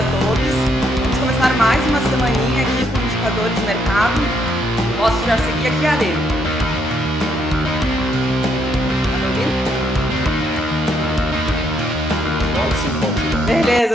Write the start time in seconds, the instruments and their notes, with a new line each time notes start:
Already playing: distorted electric guitar F2 C3 F3
0.05 picked electric bass F1
0.20 picked electric bass F1, snare, open hi-hat
0.35 picked electric bass C2, distorted electric guitar C3 G3 C4, kick
0.51 picked electric bass C2, open hi-hat
0.67 kick
0.81 picked electric bass C2, snare, open hi-hat
0.97 picked electric bass C2, kick
1.05 kick
1.12 picked electric bass C2, kick, open hi-hat
1.29 picked electric bass C2
1.42 picked electric bass C2, distorted electric guitar C3 G3 C4, snare, open hi-hat
1.57 picked electric bass C2, distorted electric guitar C3 G3 C4
1.74 picked electric bass C2, kick, open hi-hat
1.89 kick
2.04 picked electric bass C2, snare, open hi-hat
2.20 picked electric bass C2, kick
2.27 kick
2.35 picked electric bass G1, kick, open hi-hat
2.49 picked electric bass C2
2.64 picked electric bass C2, distorted electric guitar C3 G3 C4, snare
2.80 picked electric bass G#1, snare
2.94 picked electric bass A#1, distorted electric guitar A#2 F3 A#3, kick, crash
3.10 picked electric bass A#1
3.25 picked electric bass A#1, crash
3.40 picked electric bass A#1
3.56 picked electric bass A#1, snare, crash
3.70 picked electric bass A#1
3.86 picked electric bass A#1, kick, crash
4.00 picked electric bass A#1, distorted electric guitar A#2 F3 A#3
4.15 picked electric bass A#1, distorted electric guitar A#2 F3 A#3, kick, crash
4.32 picked electric bass A#1
4.46 picked electric bass F2, crash
4.62 picked electric bass A#1
4.77 picked electric bass A#1, snare, crash
4.92 picked electric bass A#1
5.08 picked electric bass A#1, kick, crash
5.23 picked electric bass A#1, distorted electric guitar A#2 F3 A#3
5.37 picked electric bass D#2, distorted electric guitar D#3 A#3 D#4, kick, crash
5.54 picked electric bass D#2
5.68 picked electric bass D#2, crash
5.84 picked electric bass D#2
5.99 picked electric bass D#2, snare, crash
6.14 picked electric bass D#2
6.30 picked electric bass D#2, kick, crash
6.45 picked electric bass D#2, distorted electric guitar D#3 A#3 D#4
6.60 picked electric bass D#2, distorted electric guitar D#3 A#3 D#4, kick, crash
6.75 picked electric bass D#2
6.90 picked electric bass A#2, crash
7.05 picked electric bass D#2
7.20 picked electric bass D#2, snare, crash
7.36 picked electric bass D#2
7.51 picked electric bass D#2, kick, crash
7.65 picked electric bass D#2, distorted electric guitar D#3 A#3 D#4
7.81 picked electric bass C2, distorted electric guitar C3 G3 C4, kick, crash
7.97 picked electric bass C2
8.13 picked electric bass C2, crash
8.29 picked electric bass C2
8.43 picked electric bass C2, snare, crash
8.58 picked electric bass C2
8.74 picked electric bass C2, kick, crash
8.89 picked electric bass C2, distorted electric guitar C3 G3 C4
9.04 picked electric bass C2, distorted electric guitar C3 G3 C4, kick, crash
9.21 picked electric bass C2
9.35 picked electric bass G2, crash
9.50 picked electric bass C2
9.65 picked electric bass C2, snare, crash
9.80 picked electric bass C2
9.95 picked electric bass C2, kick, crash
10.10 picked electric bass D2, distorted electric guitar C3 G3 C4
10.25 picked electric bass D#2, distorted electric guitar D#3 A#3 D#4, kick, crash
10.42 picked electric bass D#2
10.56 picked electric bass D#2, crash
10.71 picked electric bass D#2
10.87 picked electric bass D#2, snare, crash
11.03 picked electric bass D#2
11.18 picked electric bass D#2, kick, crash
11.32 picked electric bass D#2, distorted electric guitar D#3 A#3 D#4
11.48 picked electric bass D#2, distorted electric guitar D#3 A#3 D#4, kick, crash
11.63 picked electric bass D#2
11.78 picked electric bass A#2, crash
11.94 picked electric bass D#2
12.09 picked electric bass D#2, snare, crash
12.25 picked electric bass D#2
12.40 picked electric bass D#2, kick, snare
12.54 picked electric bass D#2, distorted electric guitar D#3 A#3 D#4, floor tom
12.71 picked electric bass D#2, distorted electric guitar D#3 A#3 D#4, kick, crash
12.86 picked electric bass D#2, distorted electric guitar D#3 A#3, crash
13.01 picked electric bass G#2, distorted electric guitar D#3 A#3, snare, crash
13.16 picked electric bass D#2, distorted electric guitar D#3 A#3 D#4, kick, crash
13.32 picked electric bass D#2, distorted electric guitar D#3 A#3, kick, crash
13.47 picked electric bass D#2, distorted electric guitar D#3 A#3, kick, crash
13.62 picked electric bass D#2, distorted electric guitar D#3 A#3 D#4, snare, crash